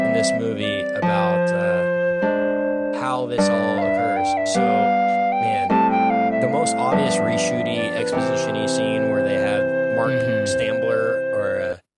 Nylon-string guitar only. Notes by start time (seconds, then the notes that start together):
Already playing: G3 C4
1.02 F3
2.22 G#3 D4
3.38 G2
4.54 G3 B3
5.70 A2 G3 C4
6.92 G2 F3 B3
8.12 C3 E3 C4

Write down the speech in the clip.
in this movie about uh, how this all occurs. So, man, the most obvious reshooty exposition-y scene where they have Mark Mhm. Stambler or uh,